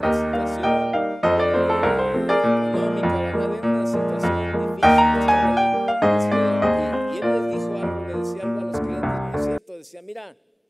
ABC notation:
X:1
M:2/4
L:1/16
Q:1/4=100
K:Eb
V:1 name="Grand piano"
[GBe]2 f2 [Beg]2 f2 | [=Ace] d c A B c2 [_ABd]- | [ABd]8- | [ABd]8 |
[Beg] b2 a2 g2 f | [Ace]2 d2 [Ace]2 c2 | [FBd]8- | [FBd]6 z2 |]
V:2 name="Grand piano" clef=bass
E,,2 [G,B,E]2 B,,2 [G,B,E]2 | F,,2 [F,=A,C]2 C,,2 [F,A,C]2 | B,,2 [F,A,B,]2 F,,2 [F,A,B,]2 | B,,2 [F,A,B,]2 F,,2 [F,A,B,]2 |
E,,2 [G,B,]2 B,,2 [G,B,]2 | A,,2 [A,C]2 E,,2 [A,C]2 | B,,2 [F,B,F]2 F,,2 [F,B,F]2 | B,,2 [D,,D,]2 [C,,C,]2 [D,,D,]2 |]